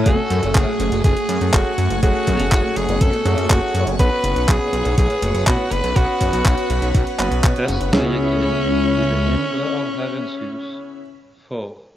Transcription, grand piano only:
\new Staff \with { instrumentName = "Grand piano" } { \time 4/4 \key cis \minor \tempo 4 = 122 <a cis' fis' gis''>2. <a cis' fis' gis'>8 r8 | <a cis' fis' gis'>2~ <a cis' fis' gis'>8 <a cis' fis' gis'>4. | <b cis' fis' b'>2. <b cis' fis' b'>8 r8 | <b cis' fis' b'>2~ <b cis' fis' b'>8 <b cis' fis' b'>4. |
<b cis' e' gis'>1~ | <b cis' e' gis'>1 | }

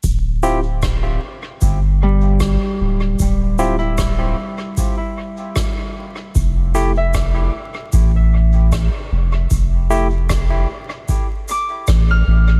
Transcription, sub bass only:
\new Staff \with { instrumentName = "Sub bass" } { \clef bass \time 4/4 \key d \minor \tempo 4 = 76 d,,4. r8 g,,4 r8 d,,8 | d,,4. r2 r8 | f,,4. r8 a,,4 r8 f,,8 | f,,4. r4. a,,8 a,,8 | }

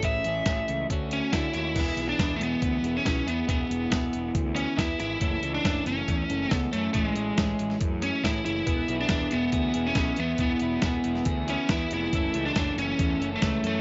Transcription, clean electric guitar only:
\new Staff \with { instrumentName = "Clean electric guitar" } { \time 4/4 \key e \mixolydian \tempo 4 = 139 <e a cis' gis'>8 <a cis' gis'>8 <e a cis' gis'>4 <a cis' fis'>8 <cis' fis'>8 <a cis' fis'>8 <cis' fis'>8 | <e b e' gis'>8 <b e' gis'>8 <e b e' gis'>4. <b e' gis'>8 <e b e' gis'>8 <b e' gis'>8 | <e b e' gis'>8 <b e' gis'>8 <e b e' gis'>4. <b e' gis'>8 <e b e' gis'>8 <b e' gis'>8 | <e a cis' a'>8 <a cis' a'>8 <e a cis' a'>4. <a cis' a'>8 <e a cis' a'>8 <a cis' a'>8 |
<e a cis' gis'>8 <a cis' gis'>8 <e a cis' gis'>4. <a cis' gis'>8 <e a cis' gis'>8 <a cis' gis'>8 | <e b e' gis'>8 <b e' gis'>8 <e b e' gis'>4. <b e' gis'>8 <e b e' gis'>8 <b e' gis'>8 | <e b e' gis'>8 <b e' gis'>8 <e b e' gis'>4. <b e' gis'>8 <e b e' gis'>8 <b e' gis'>8 | <e a cis' a'>8 <a cis' a'>8 <e a cis' a'>4. <a cis' a'>8 <e a cis' a'>8 <a cis' a'>8 | }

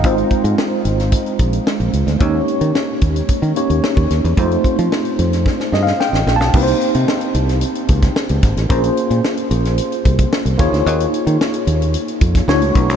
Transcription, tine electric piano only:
\new Staff \with { instrumentName = "Tine electric piano" } { \time 4/4 \key ees \mixolydian \tempo 4 = 111 << { ees''16 r2. r8. | r1 | r2 \tuplet 3/2 { r8. ees''16 f''8 g''4 a''8 } | r1 |
r1 | r1 | } \\ { <aes c' ees' f' c''>1 | <bes des' ees' g' des''>2~ <bes des' ees' g' des''>8 <bes des' ees' g' des''>4. | <aes a c' ees' f' c''>1 | <bes c' ees' g' ces'' c''>1 |
<bes des' f' aes' c''>2.~ <bes des' f' aes' c''>8 <bes ees' f' aes' des''>8~ | <bes ees' f' aes' des''>2. <a d' e' fis' cis''>4 | } >> }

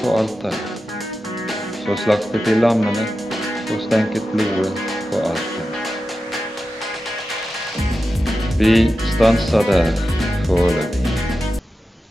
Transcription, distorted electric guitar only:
\new Staff \with { instrumentName = "Distorted electric guitar" } { \clef bass \time 4/4 \key gis \minor \tempo 4 = 124 gis16 r8. fis16 fis16 r16 gis16 dis'16 r16 fis8 gis16 fis16 r16 b16 | gis16 r8 fis16 gis16 r8 b16 gis16 r8 fis16 gis16 r16 dis'16 r16 | gis16 r8. fis16 fis16 r16 gis16 gis16 r8. fis16 fis16 r16 gis16 | gis16 r8. gis16 r8. gis16 r16 gis16 r16 gis16 r16 gis16 r16 |
gis16 r8. fis16 fis16 r16 gis16 dis'16 r16 fis8 gis16 fis16 r16 b16 | gis16 r8 fis16 gis16 r8 b16 gis16 r8 fis16 gis16 r16 dis'16 r16 | }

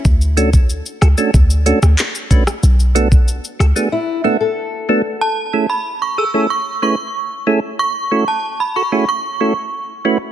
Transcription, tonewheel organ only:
\new Staff \with { instrumentName = "Tonewheel organ" } { \time 4/4 \key a \major \tempo 4 = 93 r8 <a cis' d' fis' a'>16 r8. <fis' a'>16 <a cis' d' fis' a'>16 r8 <a cis' d' fis' a'>16 r8. <a cis' d' fis' b'>16 r16 | r8 <a b d' fis' a'>16 r8. <fis' a'>16 <a b d' fis' gis'>16 r8 <a b d' fis' a'>16 r8. <a b d' fis' a'>16 r16 | r8 <a cis' e' gis' a'>16 r8. <gis' a'>16 <a cis' e' gis' a'>16 r8 <a cis' e' gis' b'>16 r8. <a cis' e' gis' a'>16 r16 | r8 <a cis' e' fis' a'>16 r8. <fis' a'>16 <a cis' e' fis' gis'>16 r8 <a cis' e' fis' a'>16 r8. <a cis' e' fis' b'>16 r16 | }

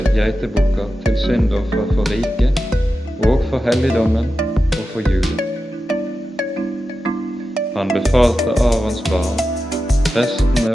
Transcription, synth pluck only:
\new Staff \with { instrumentName = "Synth pluck" } { \time 4/4 \key e \dorian \tempo 4 = 90 cis''16 r8 d''16 r8 cis''16 r4. d''16 r16 e''16 | b'16 r8 cis''16 r8 b'16 e''16 r8 d''16 r16 b'16 r16 b'16 r16 | cis''16 r8 d''16 r8 cis''16 r4. d''16 r16 e''16 | d''16 r16 d''16 d''8 r16 e''8 e''8. r8 d''16 r16 d''16 | }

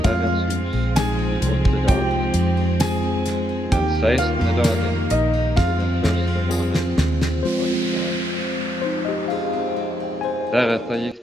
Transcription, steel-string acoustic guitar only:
\new Staff \with { instrumentName = "Steel-string acoustic guitar" } { \time 4/4 \key f \minor \tempo 4 = 65 <f, aes'>16 aes16 c'16 aes'16 f16 c'16 aes16 c'16 f,16 aes16 c'16 aes'16 f16 c'16 aes16 c'16 | <ees g'>16 bes16 ees'16 g'16 bes16 ees'16 bes16 ees'16 <f, f'>16 aes16 c'16 f'16 f16 c'16 aes16 c'16 | <f, f'>16 c'16 aes16 c'16 f'16 c'8 c'16 <f, f'>16 c'16 aes16 c'16 f'16 c'16 f'16 c'16 | }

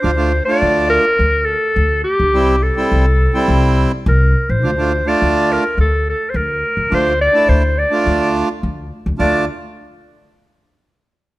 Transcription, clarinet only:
\new Staff \with { instrumentName = "Clarinet" } { \time 4/4 \key d \minor \tempo 4 = 105 c''8. d''8. bes'4 a'4 g'8~ | g'8 a'2 r8 bes'8. c''16~ | c''8. d''8. bes'8 a'8 a'16. c''32 bes'4 | c''8 d''8 c''8 d''4 r4. |
d''8 r2. r8 | }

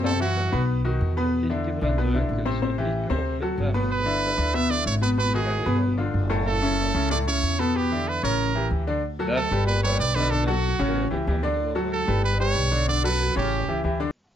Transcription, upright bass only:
\new Staff \with { instrumentName = "Upright bass" } { \clef bass \time 4/4 \key d \major \tempo 4 = 187 fis,4. b,,4. e,4~ | e,4. b,,4. a,,4~ | a,,4. d,4. g,,4~ | g,,4. d,4. gis,,4~ |
gis,,4. g,,4. fis,,4~ | fis,,4. cis,4. e,4~ | e,4. a,,4. d,4~ | d,4. g,,4. b,,4~ |
b,,4. a,,4 cis,8 d,4~ | d,4. g,,4. b,,4~ | b,,4. a,,4 cis,8 d,4 | }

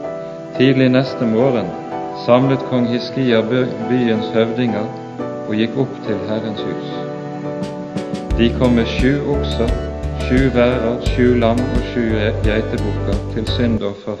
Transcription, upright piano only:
\new Staff \with { instrumentName = "Upright piano" } { \time 4/4 \key d \major \tempo 4 = 87 << { e4. r16 e''16 fis''8 g''16 a''16 b''8 b''8 | a,4. r2 b,8~ | b,4 r2 a''8 fis''8 | d4. r2 r8 |
g,4. r2 r8 | } \\ { <e' g' b' d'' e''>8 r16 <e' g' b' d'' e''>8 r16 <e' g' b' d'' e''>16 r16 <e' g' b' d'' g''>8 r16 <e' g' b' d'' fis''>8 r16 <e' g' b' d'' e''>16 r16 | <b e' a' b' e''>8 r16 <b e' a' b' d''>8 r16 <b e' a' b' fis''>16 r16 <b e' a' b' fis''>8 r16 <b e' a' b' g''>8 r16 <d' fis' a' b' d''>8~ | <d' fis' a' b' d''>8 r16 <d' fis' a' b' cis''>8 r16 <d' fis' a' b' d''>16 r16 <d' fis' a' b' d''>8 r16 <d' fis' a' b' d''>8 r16 <d' fis' a' b' cis''>16 r16 | <d' fis' a' c'' d''>8 r16 <d' fis' a' c'' d''>8 r16 <d' fis' a' c'' e''>16 r16 <d' fis' a' c'' e''>8 r16 <d' fis' a' c'' e''>8 r16 <d' fis' a' c'' e''>16 r16 |
<d' g' a' b' d''>8 r16 <d' g' a' b' e''>8 r16 <d' g' a' b' cis''>16 r16 <d' g' a' b' d''>8 r16 <d' g' a' b' d''>8 r16 <d' g' a' b' cis''>16 r16 | } >> }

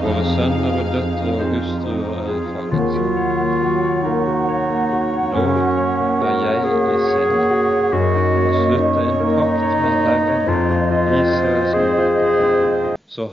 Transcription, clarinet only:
\new Staff \with { instrumentName = "Clarinet" } { \time 6/8 \key ees \dorian \tempo 4. = 47 r2 r8 aes'8 | f'4. ees'4. | des'4 bes'8 aes'4. | ges'4 r8 ees'4. |
f'8 f'4 aes'4. | }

